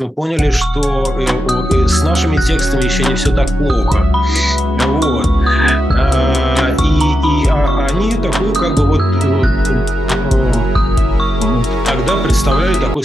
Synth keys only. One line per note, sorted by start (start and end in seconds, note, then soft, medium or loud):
0.39 1.71 F#5 medium
0.83 2.15 C#5 medium
1.27 2.59 D#4 medium
2.15 3.48 F#5 medium
2.60 3.92 C#5 medium
3.04 3.92 D#4 medium
3.92 5.24 E5 medium
4.36 5.68 B4 medium
4.80 6.12 C#4 medium
5.68 7.00 E5 loud
6.13 7.45 B4 medium
6.56 7.45 C#4 medium
7.45 8.77 E5 loud
7.88 9.21 G#4 medium
8.33 9.65 A#3 medium
9.21 10.53 E5 loud
9.65 10.98 G#4 medium
10.10 11.42 A#3 medium
10.97 12.30 E5 loud
11.42 12.74 G#4 medium
11.86 12.94 A#3 medium
12.74 12.94 E5 medium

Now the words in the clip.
мы поняли, что э, э, с нашими текстами еще не все так плохо. Вот. А, и, и а они такую как бы вот э, тогда представляли такой